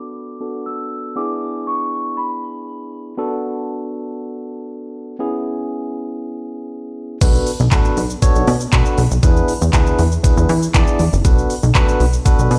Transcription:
Already playing: tine electric piano B3 D4 F#4 A4, celesta D6
0.41 tine electric piano B3 D4 F#4 A4
0.66 celesta E6
1.16 tine electric piano B3 D4 E4 G#4, celesta D6
1.67 celesta C#6
2.17 celesta B5
3.17 tine electric piano B3 D4 F#4 A4
5.19 tine electric piano B3 C#4 E4 G#4
7.21 analog synth bass B1, tine electric piano B3 D4 F#4 A4 B4, kick, closed hi-hat, crash, shaker
7.35 shaker
7.47 open hi-hat, shaker
7.60 analog synth bass B1, shaker
7.71 analog synth bass A1, tine electric piano B3 D4 F#4 A4 B4, kick, clap, closed hi-hat, shaker
7.85 shaker
7.97 analog synth bass B1, open hi-hat, shaker
8.10 shaker
8.22 tine electric piano B3 D4 F#4 A4 C#5, kick, closed hi-hat, shaker
8.35 analog synth bass B1, shaker
8.47 analog synth bass B2, open hi-hat, shaker
8.61 shaker
8.72 analog synth bass B2, tine electric piano B3 D4 F#4 A4 B4, kick, clap, closed hi-hat, shaker
8.86 shaker
8.98 analog synth bass B1, open hi-hat, shaker
9.11 analog synth bass B1, shaker
9.23 analog synth bass E2, tine electric piano B3 D4 E4 G#4 B4, kick, closed hi-hat, shaker
9.37 shaker
9.48 open hi-hat, shaker
9.61 analog synth bass E2, shaker
9.73 analog synth bass D2, tine electric piano B3 D4 E4 G#4 B4, kick, clap, closed hi-hat, shaker
9.87 shaker
9.99 analog synth bass E2, open hi-hat, shaker
10.12 shaker
10.23 tine electric piano B3 D4 E4 G#4 B4, kick, closed hi-hat, shaker
10.37 analog synth bass E2, shaker
10.49 analog synth bass E3, open hi-hat, shaker
10.62 shaker
10.74 analog synth bass E3, tine electric piano B3 D4 E4 G#4 D5, kick, clap, closed hi-hat, shaker
10.87 shaker
10.99 analog synth bass E2, open hi-hat, shaker
11.13 analog synth bass F#1, shaker
11.25 analog synth bass B1, tine electric piano B3 D4 F#4 A4 B4, kick, closed hi-hat, shaker
11.38 shaker
11.50 open hi-hat, shaker
11.63 analog synth bass B1, shaker
11.75 tine electric piano B3 D4 F#4 A4 B4, kick, clap, closed hi-hat, shaker
11.88 shaker
12.00 analog synth bass B1, open hi-hat, shaker
12.13 shaker
12.25 tine electric piano B3 D4 F#4 A4 B4, kick, closed hi-hat, shaker
12.39 analog synth bass B1, shaker
12.51 analog synth bass B2, open hi-hat, shaker

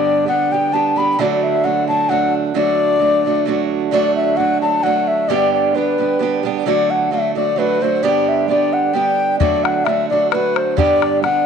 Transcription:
Already playing: steel-string acoustic guitar G2 D3 G3 B3 D4 G4, flute D5
0.26 steel-string acoustic guitar G3 B3 D4 G4, flute F#5
0.51 steel-string acoustic guitar G3 B3 D4 G4, flute G5
0.72 steel-string acoustic guitar G3 B3 D4 G4, flute A5
0.96 steel-string acoustic guitar G3 B3 D4 G4, flute B5
1.19 steel-string acoustic guitar D3 F#3 A3 D4 F#4, flute D5
1.43 flute E5
1.64 steel-string acoustic guitar F#3 A3 D4 F#4, flute F#5
1.87 steel-string acoustic guitar F#3 A3 D4 F#4, flute A5
2.09 steel-string acoustic guitar F#3 A3 D4 F#4, flute F#5
2.54 steel-string acoustic guitar D3 F#3 A3 D4 F#4, flute D5
3.00 steel-string acoustic guitar F#3 A3 D4 F#4
3.24 steel-string acoustic guitar F#3 A3 D4 F#4
3.46 steel-string acoustic guitar F#3 A3 D4 F#4
3.91 steel-string acoustic guitar D3 F#3 A3 D4 F#4, flute D5
4.16 flute E5
4.37 steel-string acoustic guitar F#3 A3 D4 F#4, flute F#5
4.61 steel-string acoustic guitar F#3 A3 D4 F#4, flute A5
4.83 steel-string acoustic guitar F#3 A3 D4 F#4, flute F#5
5.08 flute E5
5.29 steel-string acoustic guitar G2 D3 G3 B3 D4 G4, flute D5
5.54 flute D5
5.74 steel-string acoustic guitar G3 B3 D4 G4, flute B4
5.98 steel-string acoustic guitar G3 B3 D4 G4
6.19 steel-string acoustic guitar G3 B3 D4 G4
6.43 steel-string acoustic guitar G3 B3 D4 G4
6.66 steel-string acoustic guitar D3 F#3 A3 D4 F#4, flute D5
6.90 flute F#5
7.11 steel-string acoustic guitar F#3 A3 D4 F#4, flute E5
7.35 steel-string acoustic guitar F#3 A3 D4 F#4, flute D5
7.56 steel-string acoustic guitar F#3 A3 D4 F#4, flute B4
7.81 steel-string acoustic guitar F#3 A3 D4 F#4, flute C5
8.03 steel-string acoustic guitar G2 D3 G3 B3 D4 G4, flute D5
8.28 flute E5
8.48 steel-string acoustic guitar G3 B3 D4 G4, flute D5
8.73 flute F#5
8.93 steel-string acoustic guitar G3 B3 D4 G4, flute G5
9.39 steel-string acoustic guitar D3 F#3 A3 D4 F#4, flute D5, bodhran
9.64 flute F#5, bodhran
9.85 steel-string acoustic guitar F#3 A3 D4, flute E5, bodhran
9.89 steel-string acoustic guitar F#4
10.09 steel-string acoustic guitar F#3 A3 D4 F#4, flute D5
10.31 steel-string acoustic guitar F#3 A3 D4 F#4, flute B4, bodhran
10.56 flute C5, bodhran
10.77 steel-string acoustic guitar G2 D3 G3 B3 D4 G4, flute D5, bodhran
11.02 bodhran
11.22 steel-string acoustic guitar G3 B3 D4 G4, flute F#5, bodhran

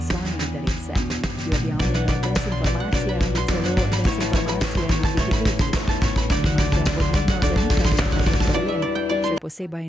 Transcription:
Already playing: upright bass E2, steel-string acoustic guitar E2 D3 B3 D4
0.10 steel-string acoustic guitar E3, kick, snare
0.14 steel-string acoustic guitar D4
0.25 snare
0.39 steel-string acoustic guitar B3, snare
0.67 upright bass E2, steel-string acoustic guitar D4, kick, snare
0.95 steel-string acoustic guitar B2 B3, kick, snare
1.10 snare
1.24 upright bass C#2, steel-string acoustic guitar G2, kick, snare
1.38 snare
1.52 upright bass B1, steel-string acoustic guitar A2, kick, snare
1.79 felt piano B1 B2 F#3 D4 B4 D5, upright bass B1, steel-string acoustic guitar B2 F#3 B3 D4 F#4, koto D5, kick, snare
1.94 koto F#5, snare
2.08 koto D5, kick, snare
2.23 koto B5, snare
2.35 felt piano F#3 D4 B4 D5, steel-string acoustic guitar D4 F#4, koto D5, kick, snare, clap, tambourine
2.52 koto C6
2.64 steel-string acoustic guitar B3 D4 F#4, koto D5, kick, snare
2.80 koto F#5
2.91 upright bass B1, steel-string acoustic guitar F#3 B3 D4 F#4, felt piano F#3 D4 B4 D5, koto D5, kick, snare
3.09 koto B5
3.21 kick, snare
3.35 koto C6, snare
3.48 upright bass F#2, steel-string acoustic guitar F#3 B3 D4 F#4, felt piano F#3 B3 D4 D5, koto D5, kick, snare, clap, tambourine
3.64 koto F#5, snare
3.77 upright bass G#1, steel-string acoustic guitar B3 D4 F#4, koto D5, kick, snare
3.92 koto B5, snare
4.04 upright bass A1, felt piano A1 A2 A3 E4 B4 C#5, steel-string acoustic guitar A2 E3 B3 C#4 E4, koto C#5, kick, snare
4.20 koto A5, snare
4.33 koto C#5, kick, snare
4.48 koto B5, snare
4.61 felt piano A3 E4 B4 C#5, steel-string acoustic guitar B3 C#4 E4, koto C#5, kick, snare, clap, tambourine
4.75 koto C6, kick
4.88 steel-string acoustic guitar B3 C#4 E4, koto C#5, kick, snare
5.03 koto A5, kick
5.16 upright bass A1, steel-string acoustic guitar E3 B3 C#4 E4, felt piano A3 E4 B4 E5, koto C#5, kick, snare
5.31 koto B5, kick
5.45 kick, snare
5.59 koto C6, kick, snare
5.73 upright bass E2, steel-string acoustic guitar E3 B3 C#4 E4, felt piano A3 B3 E4 C#5, koto C#5, kick, snare, clap, tambourine
5.88 koto A5, kick
6.01 upright bass A1, steel-string acoustic guitar B3 C#4 E4, koto C#5, kick, snare
6.16 koto B5, kick
6.30 upright bass D2, felt piano D2 D3 F#3 D4 A4 D5, steel-string acoustic guitar D3 A3 D4 F#4, koto D5, kick, snare
6.44 koto F#5, kick
6.58 koto D5, kick, snare
6.72 koto A5, kick, snare
6.85 steel-string acoustic guitar D3 A3 D4 F#4, felt piano F#3 D4 A4 D5, koto D5, kick, snare, clap, tambourine
7.00 koto C6, kick, snare
7.13 steel-string acoustic guitar A3 D4 F#4, koto D5, kick, snare
7.28 koto F#5, kick, snare
7.42 upright bass D2, steel-string acoustic guitar D3 A3 D4 F#4, felt piano F#3 D4 A4 D5, koto D5, kick, snare
7.56 koto A5, kick
7.70 kick, snare
7.77 kick
7.85 koto C6, kick, snare
7.92 kick
7.97 upright bass A1, steel-string acoustic guitar D3 A3 D4 F#4, felt piano F#3 D4 A4 C#5, koto D5, kick, snare, clap, tambourine
8.05 kick
8.12 koto F#5, kick, snare
8.19 kick
8.26 upright bass D2, steel-string acoustic guitar A3 D4 F#4, koto D5, kick, snare
8.33 kick
8.40 koto A5, kick
8.47 kick
8.53 steel-string acoustic guitar E2 B2 E3 G3 D4 E4, felt piano E2 E3 G3 E4 B4 D5, koto D5
8.68 koto E5
8.82 koto D5
8.95 koto G5
9.09 steel-string acoustic guitar E3 G3 D4 E4, felt piano G3 E4 B4 D5, koto D5
9.24 koto C6

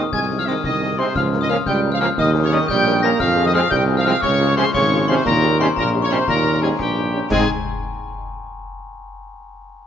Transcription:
Already playing: euphonium D#3, glockenspiel D#6
0.12 tuba C2, euphonium G#3, trumpet section G#5, glockenspiel G#6, piccolo G#6, concert bass drum, snare
0.30 french horn section C4 D#4 G#4
0.38 euphonium F3, trumpet section F5, piccolo F6, glockenspiel F6
0.46 euphonium D#3, trombone section G#3 C4, french horn section C4 D#4 G#4, trumpet section D#5, piccolo D#6, glockenspiel D#6
0.63 tuba C2, euphonium D#3, trumpet section D#5, piccolo D#6, glockenspiel D#6, concert bass drum, snare
0.81 french horn section C4 D#4 G#4
0.97 euphonium C3, trombone section G#3 C4, french horn section C4 D#4 G#4, trumpet section C5, glockenspiel C6, piccolo C6
1.14 tuba C#2, euphonium F3, trumpet section F5, glockenspiel F6, piccolo F6, concert bass drum, snare, crash
1.32 french horn section A#3 F4 A#4, snare
1.41 euphonium D#3, trumpet section D#5, glockenspiel D#6, piccolo D#6
1.49 euphonium F3, french horn section A#3 F4 A#4, trombone section A#3 C#4, trumpet section F5, glockenspiel F6, piccolo F6, snare
1.66 tuba C#2, euphonium G3, trumpet section G5, glockenspiel G6, piccolo G6, concert bass drum, snare
1.84 french horn section A#3 F4 A#4
1.92 euphonium F3, trumpet section F5, glockenspiel F6, piccolo F6
2.00 euphonium F3, trombone section A#3 C#4, french horn section A#3 F4 A#4, trumpet section F5, glockenspiel F6, piccolo F6, snare
2.17 tuba D#2, euphonium D#3, trumpet section D#5, glockenspiel D#6, piccolo D#6, concert bass drum, snare
2.34 french horn section C#4 G4 A#4
2.44 euphonium C#3, trumpet section C#5, glockenspiel C#6, piccolo C#6
2.51 euphonium D#3, trombone section G3 C#4, french horn section C#4 G4 A#4, trumpet section D#5, glockenspiel D#6, piccolo D#6
2.68 tuba A#1, euphonium G3, trumpet section G5, glockenspiel G6, piccolo G6, concert bass drum, snare
2.84 french horn section C#4 G4 A#4
3.02 trombone section G3 C#4, euphonium A#3, french horn section C#4 G4 A#4, trumpet section A#5, piccolo A#6, glockenspiel A#6
3.19 tuba F2, euphonium F3, trumpet section F5, piccolo F6, glockenspiel F6, concert bass drum, snare, crash
3.36 french horn section C4 F4 G#4, snare
3.45 euphonium D#3, trumpet section D#5, piccolo D#6, glockenspiel D#6
3.53 euphonium F3, trombone section G#3 C4, french horn section C4 F4 G#4, trumpet section F5, piccolo F6, glockenspiel F6, snare
3.70 tuba C2, euphonium G3, trumpet section G5, piccolo G6, glockenspiel G6, concert bass drum, snare
3.88 french horn section C4 F4 G#4
3.96 euphonium F3, trumpet section F5, piccolo F6, glockenspiel F6
4.05 euphonium F3, trombone section G#3 C4, french horn section C4 F4 G#4, trumpet section F5, piccolo F6, glockenspiel F6, snare
4.21 tuba C#2, euphonium C#3, trumpet section C#5, piccolo C#6, glockenspiel C#6, concert bass drum, snare
4.40 french horn section C#4 F4 G#4
4.56 euphonium C3, trombone section F3 C#4, french horn section C#4 F4 G#4, trumpet section C5, piccolo C6, glockenspiel C6
4.74 tuba G#1, euphonium C#3, trumpet section C#5, piccolo C#6, glockenspiel C#6, concert bass drum, snare
4.91 french horn section C#4 F4 G#4
5.08 euphonium C3, trombone section F3 C#4, french horn section C#4 F4 G#4, trumpet section C5, glockenspiel C6, piccolo C6
5.25 tuba D#2, euphonium A#2, trumpet section A#4, piccolo A#5, glockenspiel A#5, concert bass drum, snare, crash
5.42 french horn section C#4 D#4 G4, snare
5.59 euphonium C3, trombone section G3 C#4, french horn section C#4 D#4 G4, trumpet section C5, piccolo C6, glockenspiel C6, snare
5.76 tuba A#1, euphonium A#2, trumpet section A#4, glockenspiel A#5, piccolo A#5, concert bass drum, snare
5.93 french horn section C#4 D#4 G4
6.02 euphonium C#3, trumpet section C#5, glockenspiel C#6, piccolo C#6
6.10 euphonium C3, trombone section G3 C#4, french horn section C#4 D#4 G4, trumpet section C5, glockenspiel C6, piccolo C6, snare
6.28 tuba D#2, euphonium A#2, trumpet section A#4, glockenspiel A#5, piccolo A#5, concert bass drum, snare
6.45 french horn section C#4 D#4 G4
6.61 euphonium G#2, trombone section G3 C#4, french horn section C#4 D#4 G4, trumpet section G#4, glockenspiel G#5, piccolo G#5
6.79 tuba A#1, euphonium G2, trumpet section G4, glockenspiel G5, piccolo G5, concert bass drum, snare
6.96 french horn section C#4 D#4 G4
7.12 trombone section G3 C#4, french horn section C#4 D#4 G4
7.30 tuba G#2, trombone section G#3 C4, euphonium G#3, french horn section C4 D#4 G#4, trumpet section G#4, piccolo G#5, glockenspiel G#5, concert bass drum, snare, crash

